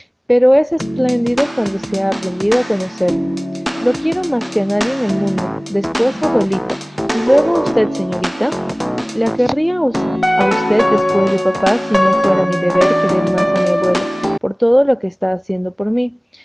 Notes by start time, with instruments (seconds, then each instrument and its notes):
0.79 fm electric piano C#3 F#3 A3 E4, kick, closed hi-hat
1.09 closed hi-hat
1.26 kick, closed hi-hat
1.37 snare, clap, closed hi-hat
1.66 kick, closed hi-hat
1.83 kick, closed hi-hat
1.94 closed hi-hat
2.12 snare
2.23 closed hi-hat
2.40 kick, closed hi-hat
2.52 snare, clap, closed hi-hat
2.80 closed hi-hat
2.98 closed hi-hat
3.08 fm electric piano D3 F#3 C#4 E4, kick, closed hi-hat
3.37 closed hi-hat
3.55 closed hi-hat
3.66 snare, clap, closed hi-hat
3.94 kick, closed hi-hat
4.12 kick, closed hi-hat
4.23 closed hi-hat
4.41 snare
4.52 closed hi-hat
4.70 closed hi-hat
4.81 snare, clap, closed hi-hat
5.08 fm electric piano D3 G3 A3 E4, kick, closed hi-hat
5.27 closed hi-hat
5.38 analog synth bass A1, kick, closed hi-hat
5.66 closed hi-hat
5.84 analog synth bass E2, kick, closed hi-hat
5.95 snare, clap, closed hi-hat
6.12 analog synth bass E2
6.23 analog synth bass E2, kick, closed hi-hat
6.41 kick, closed hi-hat
6.52 analog synth bass B1, closed hi-hat
6.70 snare
6.81 closed hi-hat
6.98 analog synth bass A1, fm electric piano E4 G4, kick, closed hi-hat
7.09 fm electric piano F#4 A4, snare, clap, closed hi-hat
7.27 fm electric piano G4 B4
7.38 analog synth bass A1, fm electric piano A4 C#5, closed hi-hat
7.54 analog synth bass F#1, fm electric piano B4 D5, closed hi-hat
7.65 analog synth bass B1, fm electric piano D3 A3 C#4 E4, kick, closed hi-hat
7.95 closed hi-hat
8.12 analog synth bass A1, kick, closed hi-hat
8.24 snare, clap, closed hi-hat
8.41 analog synth bass F#1
8.52 analog synth bass F#1, kick, closed hi-hat
8.69 kick, closed hi-hat
8.80 analog synth bass B1, kick, closed hi-hat
8.98 snare
9.09 closed hi-hat
9.26 analog synth bass A1, closed hi-hat
9.94 analog synth bass F#1, fm electric piano E3 A3 C#4 F#4, kick, closed hi-hat
10.23 grand piano F#5, closed hi-hat
10.41 analog synth bass C#2, grand piano B4, kick, closed hi-hat
10.51 fm electric piano E3 A3 C#4 F#4, grand piano A4, snare, clap, closed hi-hat
10.70 analog synth bass C#2
10.79 analog synth bass C#2, fm electric piano E3 A3 C#4 F#4, grand piano C#5, kick, closed hi-hat
10.98 kick, closed hi-hat
11.09 analog synth bass A1, closed hi-hat
11.27 snare
11.38 closed hi-hat
11.55 analog synth bass F#1, kick, closed hi-hat
11.66 snare, clap, closed hi-hat
11.94 analog synth bass F#1, grand piano C#5, closed hi-hat
12.13 analog synth bass A1, closed hi-hat
12.23 analog synth bass D2, fm electric piano E3 C#4 D4 F#4, kick, closed hi-hat
12.53 closed hi-hat
12.69 analog synth bass C#2, closed hi-hat
12.75 grand piano C#5
12.81 fm electric piano E3 C#4 D4 F#4, grand piano D5, snare, clap, closed hi-hat
12.98 analog synth bass A1
13.09 analog synth bass A1, fm electric piano E3 A3 D4 E4, kick, closed hi-hat
13.27 kick, closed hi-hat
13.38 analog synth bass C#2, grand piano D5, closed hi-hat
13.56 snare
13.67 closed hi-hat
13.84 analog synth bass B1, closed hi-hat
13.95 snare, clap, closed hi-hat
14.23 analog synth bass A1, fm electric piano E3 A3 D4 G4, kick, closed hi-hat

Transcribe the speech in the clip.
pero es espléndido cuando se ha aprendido a conocerlo. Lo quiero más que a nadie en el mundo, después abuelita, y luego usted, señorita. La querría a usted después de papá si no fuera mi deber querer más a mi abuela, por todo lo que está haciendo por mí.